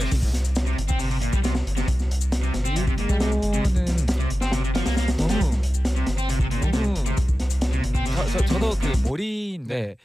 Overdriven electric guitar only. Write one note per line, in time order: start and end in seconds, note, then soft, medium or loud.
0.01 0.10 C3 loud
0.67 0.76 C3 medium
0.89 0.98 C4 loud
1.00 1.09 C3 medium
1.11 1.17 C3 loud
1.22 1.33 A#2 medium
1.33 1.39 G3 loud
1.44 1.53 C3 medium
1.77 1.86 C3 loud
2.43 2.53 C3 medium
2.65 2.75 C4 loud
2.76 2.86 C3 medium
2.87 2.93 C3 loud
2.99 3.09 A#2 medium
3.10 3.15 G3 loud
3.21 3.30 C3 medium
3.54 3.63 C3 medium
4.20 4.29 C3 medium
4.42 4.51 C4 loud
4.53 4.62 C3 medium
4.64 4.70 C3 loud
4.75 4.85 F3 medium
4.86 4.96 A#3 loud
4.97 5.08 A#3 medium
5.30 5.39 G3 medium
5.96 6.06 C3 medium
6.18 6.28 C4 loud
6.29 6.39 C3 medium
6.40 6.46 C3 loud
6.51 6.62 A#2 medium
6.62 6.68 G3 loud
6.73 6.83 C3 medium
7.06 7.16 C3 loud
7.72 7.82 C3 medium
7.95 8.04 C4 loud
8.06 8.15 C3 medium
8.16 8.22 C3 loud
8.28 8.38 A#2 medium
8.38 8.44 G3 loud
8.49 8.59 C3 medium
8.83 8.92 C3 loud